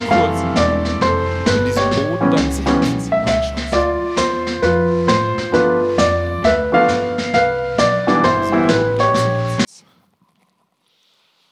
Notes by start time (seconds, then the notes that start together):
0.11 F1 E3 G3 A3 C4 A4 F5, brush sweep, snare
0.56 E1 D5, snare, hi-hat pedal
0.85 snare
1.01 F1 A4 C5, brush sweep, snare
1.46 G1 B4, snare, hi-hat pedal
1.76 G4 C#5, snare
1.91 A1, brush sweep, snare
2.21 E3 G3 B3 C#4
2.36 C#2, snare, hi-hat pedal
2.66 E3 G3 B3 C#4, snare
2.81 B1, brush sweep, snare
3.12 E5
3.26 C#2 E5, snare, hi-hat pedal
3.57 snare
3.71 D2 F4 D5, brush sweep, snare
4.01 muted upright bass stroke
4.16 E2 C5, snare, hi-hat pedal
4.47 snare
4.62 F2 F4 B4, brush sweep, snare
5.07 A2 C5, snare, hi-hat pedal
5.36 muted upright bass stroke, snare
5.52 G2 F3 A3 B3 D4 F4 B4, brush sweep, snare
5.97 F2 D5, snare, hi-hat pedal
6.42 D2 B4 E5, brush sweep, snare
6.72 F3 A3 B3 D4 B4 F5
6.88 G1, snare, hi-hat pedal
7.18 snare
7.33 C2 B4 F5, brush sweep, snare
7.78 B1 D5, snare, hi-hat pedal
8.07 E3 G3 B3 D4, snare
8.23 G1 E4 C5, brush sweep, snare
8.52 E3 G3 B3 E4
8.68 A1 B4, snare, hi-hat pedal
8.99 G4 C#5, snare
9.13 A#1, brush sweep, snare
9.58 C2, snare, hi-hat pedal